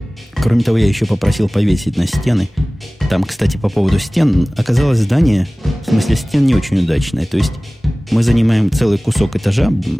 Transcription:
0.17 closed hi-hat
0.36 kick, cross-stick, clap
0.59 closed hi-hat
0.81 kick
1.04 closed hi-hat
1.25 kick, cross-stick, clap
1.48 closed hi-hat
1.69 kick
1.93 closed hi-hat
2.13 kick, cross-stick, clap
2.36 closed hi-hat
2.57 kick
2.80 closed hi-hat
3.01 kick, cross-stick, clap
3.24 closed hi-hat
3.45 kick
3.69 closed hi-hat
3.89 kick, cross-stick, clap
4.12 closed hi-hat
4.33 kick
4.56 closed hi-hat
4.77 kick, cross-stick, clap
5.00 closed hi-hat
5.21 kick
5.45 closed hi-hat
5.65 kick, snare, clap
5.88 snare
5.98 snare
6.08 kick, splash
6.31 closed hi-hat
6.52 kick, cross-stick, clap
6.76 closed hi-hat
6.97 kick
7.20 closed hi-hat
7.40 kick, cross-stick, clap
7.63 closed hi-hat
7.84 kick
8.07 closed hi-hat
8.28 kick, cross-stick, clap
8.51 closed hi-hat
8.72 kick
8.96 closed hi-hat
9.15 kick, cross-stick, clap
9.38 closed hi-hat
9.60 kick
9.82 closed hi-hat

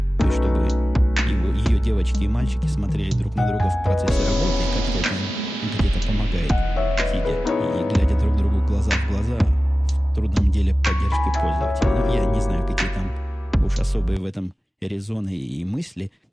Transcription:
Already playing: F#1 G3 C#4 E4 F#4 A#4
0.19 B1 A3 C#4 D#4 F#4 A4, kick, closed hi-hat
0.29 B4
0.70 closed hi-hat
0.95 B1, kick
1.17 clap, closed hi-hat
1.66 B1, kick, closed hi-hat
2.14 closed hi-hat, high tom
2.40 high tom
2.63 mid tom
2.89 mid tom
3.11 closed hi-hat, mid tom
3.37 D#5 F#5, mid tom
3.60 G#5, floor tom
3.86 B4 D#5, floor tom
4.06 E1 B3 C#4 E4 G#4 C#5, kick, closed hi-hat, crash, downlifter
5.04 clap, closed hi-hat
5.79 E1, kick
6.02 closed hi-hat
6.49 E1 D#5 F#5, kick, closed hi-hat
6.76 C#5 E5
6.98 B4, clap, closed hi-hat
7.24 D#1 G#4 B4
7.45 B3 D#4 E4 G#4 C#5, closed hi-hat
7.95 C#2, kick, closed hi-hat
8.91 clap, closed hi-hat
9.40 C#2, kick
9.89 closed hi-hat
10.36 C#2, kick, closed hi-hat
10.85 C#6, clap, closed hi-hat
11.12 G#5 B5
11.34 E5 G#5, closed hi-hat
11.60 C#5 E5
11.81 F#1 A#3 E4 F#4 G4 C#5, kick, closed hi-hat
12.79 clap, closed hi-hat
13.05 C#2
13.53 F#1, kick
13.76 closed hi-hat
14.02 A#1

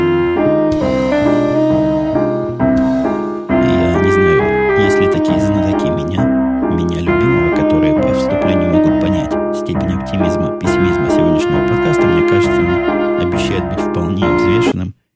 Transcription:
Already playing: F2 F4
0.35 G#3 D#4 F4 G4
0.81 C2 C4
1.12 D4
1.25 G#3 D#4 F4 G4
1.56 D#4
1.70 C2
2.14 G#3 D#4 F4 G4
2.59 C2 C3
3.04 G#3 D#4 F4 G4
3.49 C2 C3 F4
3.94 G#3 D#4 F4 G4
4.39 C2 G#4
4.69 G4
4.83 G#3 D#4 F4 G4
5.14 D#4
5.28 C2
5.73 G#3 D#4 F4 G4
6.18 C2 C3
6.62 G#3 D#4 F4 G4
7.07 C2 F4
7.51 G#3 D#4 F4 G4
7.96 C2 C4
8.29 D4
8.41 G#3 D#4 F4 G4
8.73 D#4
8.87 C2
9.30 G#3 D#4 F4 G4
9.75 C2
10.20 G#3 D#4 F4 G4
10.64 C2 F4
11.08 G#3 D#4 F4 G4
11.40 F4
11.53 C2
11.98 G#3 D#4 F4 G4
12.43 C2
12.87 G#3 D#4 F4 G4
13.32 C2
13.77 G#3 D#4 F4 G4
14.22 A#1 F4
14.66 G#3 A#3 C4 C#4 G#4

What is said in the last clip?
Я не знаю, есть ли такие знатоки меня, меня любимого, которые по вступлению могут понять степень оптимизма, пессимизма сегодняшнего подкаста. Мне кажется, он обещает быть вполне взвешенным,